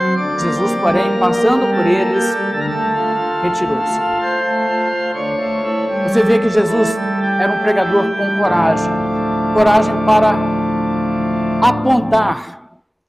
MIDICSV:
0, 0, Header, 1, 2, 480
1, 0, Start_track
1, 0, Key_signature, -1, "minor"
1, 0, Tempo, 782269
1, 102, Time_signature, 3, 2, 24, 8
1, 1062, Tempo, 814111
1, 2022, Tempo, 862069
1, 2502, Tempo, 921659
1, 2982, Tempo, 998336
1, 3462, Tempo, 1084991
1, 3942, Tempo, 1200000
1, 4422, Tempo, 1237113
1, 5934, End_track
2, 0, Start_track
2, 0, Title_t, "Pipe organ"
2, 0, Program_c, 0, 19
2, 0, Note_on_c, 0, 54, 53
2, 0, Note_on_c, 0, 72, 73
2, 84, Note_off_c, 0, 54, 0
2, 88, Note_off_c, 0, 72, 0
2, 103, Note_on_c, 0, 38, 63
2, 103, Note_on_c, 0, 50, 58
2, 103, Note_on_c, 0, 74, 99
2, 204, Note_off_c, 0, 38, 0
2, 204, Note_off_c, 0, 50, 0
2, 228, Note_on_c, 0, 58, 53
2, 331, Note_off_c, 0, 58, 0
2, 344, Note_on_c, 0, 67, 56
2, 345, Note_on_c, 0, 58, 48
2, 444, Note_off_c, 0, 58, 0
2, 444, Note_off_c, 0, 67, 0
2, 461, Note_on_c, 0, 55, 52
2, 565, Note_off_c, 0, 74, 0
2, 577, Note_on_c, 0, 70, 95
2, 674, Note_off_c, 0, 55, 0
2, 699, Note_on_c, 0, 58, 59
2, 806, Note_off_c, 0, 58, 0
2, 818, Note_on_c, 0, 58, 54
2, 818, Note_on_c, 0, 67, 57
2, 921, Note_off_c, 0, 67, 0
2, 922, Note_off_c, 0, 58, 0
2, 938, Note_on_c, 0, 55, 43
2, 1046, Note_off_c, 0, 70, 0
2, 1060, Note_on_c, 0, 69, 94
2, 1153, Note_off_c, 0, 55, 0
2, 1177, Note_on_c, 0, 58, 57
2, 1283, Note_off_c, 0, 58, 0
2, 1296, Note_on_c, 0, 58, 60
2, 1298, Note_on_c, 0, 67, 58
2, 1397, Note_off_c, 0, 58, 0
2, 1398, Note_off_c, 0, 67, 0
2, 1415, Note_on_c, 0, 55, 59
2, 1516, Note_off_c, 0, 55, 0
2, 1520, Note_off_c, 0, 69, 0
2, 1532, Note_on_c, 0, 38, 70
2, 1532, Note_on_c, 0, 50, 71
2, 1532, Note_on_c, 0, 69, 102
2, 1569, Note_off_c, 0, 69, 0
2, 1574, Note_on_c, 0, 70, 88
2, 1610, Note_off_c, 0, 70, 0
2, 1617, Note_on_c, 0, 69, 99
2, 1635, Note_off_c, 0, 38, 0
2, 1635, Note_off_c, 0, 50, 0
2, 1660, Note_on_c, 0, 57, 61
2, 1766, Note_off_c, 0, 57, 0
2, 1779, Note_on_c, 0, 57, 54
2, 1779, Note_on_c, 0, 65, 61
2, 1882, Note_off_c, 0, 57, 0
2, 1882, Note_off_c, 0, 65, 0
2, 1901, Note_on_c, 0, 65, 50
2, 2115, Note_off_c, 0, 65, 0
2, 2143, Note_on_c, 0, 57, 60
2, 2248, Note_off_c, 0, 57, 0
2, 2259, Note_on_c, 0, 57, 57
2, 2259, Note_on_c, 0, 65, 53
2, 2361, Note_off_c, 0, 57, 0
2, 2361, Note_off_c, 0, 65, 0
2, 2377, Note_on_c, 0, 65, 49
2, 2479, Note_off_c, 0, 69, 0
2, 2500, Note_on_c, 0, 72, 97
2, 2594, Note_off_c, 0, 65, 0
2, 2621, Note_on_c, 0, 57, 54
2, 2727, Note_off_c, 0, 57, 0
2, 2742, Note_on_c, 0, 57, 53
2, 2743, Note_on_c, 0, 65, 59
2, 2844, Note_off_c, 0, 57, 0
2, 2844, Note_off_c, 0, 65, 0
2, 2863, Note_on_c, 0, 65, 58
2, 2966, Note_off_c, 0, 65, 0
2, 2967, Note_off_c, 0, 72, 0
2, 2984, Note_on_c, 0, 38, 63
2, 2984, Note_on_c, 0, 50, 67
2, 2985, Note_on_c, 0, 73, 79
2, 3081, Note_off_c, 0, 50, 0
2, 3082, Note_off_c, 0, 38, 0
2, 3100, Note_on_c, 0, 57, 54
2, 3205, Note_off_c, 0, 57, 0
2, 3218, Note_on_c, 0, 57, 52
2, 3219, Note_on_c, 0, 64, 49
2, 3321, Note_off_c, 0, 57, 0
2, 3321, Note_off_c, 0, 64, 0
2, 3339, Note_on_c, 0, 55, 51
2, 3449, Note_off_c, 0, 73, 0
2, 3463, Note_on_c, 0, 69, 92
2, 3555, Note_off_c, 0, 55, 0
2, 3579, Note_on_c, 0, 57, 52
2, 3685, Note_off_c, 0, 57, 0
2, 3697, Note_on_c, 0, 64, 49
2, 3699, Note_on_c, 0, 57, 43
2, 3800, Note_off_c, 0, 64, 0
2, 3801, Note_off_c, 0, 57, 0
2, 3819, Note_on_c, 0, 55, 41
2, 3928, Note_off_c, 0, 69, 0
2, 3942, Note_on_c, 0, 67, 65
2, 4033, Note_off_c, 0, 55, 0
2, 4058, Note_on_c, 0, 57, 39
2, 4165, Note_off_c, 0, 57, 0
2, 4179, Note_on_c, 0, 57, 41
2, 4179, Note_on_c, 0, 64, 47
2, 4282, Note_off_c, 0, 57, 0
2, 4282, Note_off_c, 0, 64, 0
2, 4299, Note_on_c, 0, 55, 41
2, 4404, Note_off_c, 0, 55, 0
2, 4408, Note_off_c, 0, 67, 0
2, 4422, Note_on_c, 0, 38, 50
2, 4423, Note_on_c, 0, 26, 54
2, 4423, Note_on_c, 0, 45, 49
2, 4423, Note_on_c, 0, 53, 40
2, 4423, Note_on_c, 0, 57, 46
2, 4424, Note_on_c, 0, 62, 53
2, 5663, Note_off_c, 0, 38, 0
2, 5664, Note_off_c, 0, 26, 0
2, 5664, Note_off_c, 0, 45, 0
2, 5664, Note_off_c, 0, 53, 0
2, 5665, Note_off_c, 0, 57, 0
2, 5666, Note_off_c, 0, 62, 0
2, 5934, End_track
0, 0, End_of_file